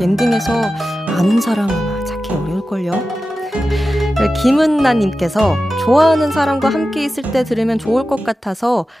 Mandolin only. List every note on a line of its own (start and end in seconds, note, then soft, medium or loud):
0.18 0.25 G5 loud
0.26 0.31 G5 medium
0.32 0.38 G5 medium
0.39 0.44 G5 medium
0.46 0.53 G5 medium
0.54 0.62 G5 medium
0.63 0.70 G5 loud
0.80 1.07 D#5 medium
1.09 1.15 C#5 medium
1.16 1.22 C#5 medium
1.23 1.29 C#5 medium
1.30 1.36 C#5 medium
1.37 1.45 C#5 medium
1.47 1.53 C#5 medium
1.54 1.61 C#5 medium
1.69 3.22 B4 medium
2.92 2.99 F#4 medium
3.00 3.08 F#4 medium
3.10 3.14 F#4 medium
3.15 3.21 F#4 medium
3.22 3.29 F#4 medium
3.30 3.35 F#4 medium
3.36 3.46 F#4 medium
3.52 3.61 G#4 medium
3.62 3.69 G#4 medium
3.70 3.76 G#4 medium
3.78 3.85 G#4 medium
3.86 3.92 G#4 medium
3.93 3.99 G#4 medium
4.00 4.09 G#4 medium
4.16 4.75 E5 medium
4.79 5.37 D#5 medium
5.39 5.70 C#5 loud
5.70 6.00 B4 medium
6.00 6.05 A4 medium
6.06 6.13 A4 medium
6.14 6.22 A4 medium
6.23 6.29 A4 soft
6.30 6.37 A4 medium
6.38 6.44 A4 medium
6.45 6.53 A4 medium
6.62 7.06 G#4 medium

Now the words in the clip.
엔딩에서 아는 사람 아마 찾기 어려울걸요. 김은나님께서 좋아하는 사람과 함께 있을 때 들으면 좋을 것 같아서